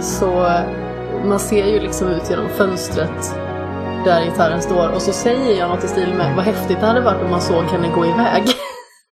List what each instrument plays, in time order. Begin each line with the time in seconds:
Already playing: grand piano C#2 A#3 E4 F#4 G#4 A#4
0.06 double bass section B1, grand piano B1, trombone section D#3 F#3, viola section D#3 B3, cello section G#3, french horn section B3 F#4, bassoon D#4, violin section G#4 G#5, flute B4, clarinet B4
0.27 grand piano D#4
0.43 viola section E3, grand piano B4, flute C#5 D#5
0.60 grand piano F#4
0.77 trombone section D#3 F#3, cello section F#3, viola section F#3, french horn section B3 F#4, violin section F#4 F#5, grand piano G#4, flute D#5
0.97 grand piano F#4
1.14 viola section G#3, grand piano B3, flute E5
1.33 grand piano D#4
1.49 grand piano F#2, trombone section D#3 F#3, cello section D#3, viola section F#3 D#4, french horn section B3 F#4, violin section D#4 D#5, flute F#5
1.69 grand piano D#4
1.86 viola section C#4, grand piano B4
2.04 grand piano F#4
2.20 double bass section G#1, cello section E3, viola section B3, violin section E4 E5, grand piano G#4, flute C#5
2.38 grand piano F#4
2.55 grand piano B3, flute D#5
2.72 grand piano D#4
2.89 double bass section F#1, grand piano F#2, timpani F#2, trombone section C#3 F#3, cello section D#3, viola section A#3 C#4, french horn section C#4 F#4, bassoon C#4, violin section D#4 D#5, clarinet C#5, flute C#5
2.96 flute A#4
3.10 grand piano C#4
3.29 viola section D#4, grand piano C#5, flute C#5
3.49 grand piano F#4
3.67 trombone section C#3 F#3, cello section A#3, french horn section C#4 F#4, viola section C#4, grand piano G#4, violin section A#4 A#5, flute F5
3.72 flute D#5
3.85 grand piano F#4
4.03 grand piano C#4, flute C#5
4.20 grand piano C#3
4.36 double bass section G#1, grand piano G#2, trombone section C#3 B3, cello section G#3, french horn section C#4 G#4, viola section F4, violin section G#4 G#5, flute B4
4.52 grand piano C#4
4.68 grand piano C#5
4.86 cello section F3, violin section F4 F5, grand piano B4
5.03 double bass section F1, bassoon B3, viola section D#4, flute C#5, grand piano C#5
5.20 grand piano B4
5.35 grand piano C#4, viola section C#4, flute B4
5.52 grand piano G#3
5.70 double bass section F#1, grand piano F#2, trombone section C#3 A#3, cello section G#3, bassoon A#3, viola section A#3 C#4, french horn section C#4 F#4, violin section G#4 G#5, flute A#4
5.89 grand piano F#4
6.04 flute C#5, grand piano C#5
6.23 grand piano A#4
6.38 trombone section C#3 A#3, cello section F#3, viola section A#3 D#4, french horn section C#4 F#4, violin section F#4 F#5, grand piano B4, flute D#5
6.56 grand piano A#4
6.72 grand piano C#4, viola section C#4, flute C#5
6.89 grand piano F#4
7.06 grand piano C#3, cello section D#3, viola section G#3 C#4, violin section D#4 D#5, flute F#5
7.24 grand piano F#4
7.43 viola section F#3, grand piano C#5, flute A#5
7.60 grand piano A#4, flute A#5 C#6
7.77 trombone section C#3 A#3, viola section F#3, violin section A#4 A#5, grand piano B4, flute A5 A#5
7.82 viola section A#3, cello section A#3, french horn section C#4 F#4
7.99 grand piano A#4
8.16 grand piano C#4
8.33 grand piano F#4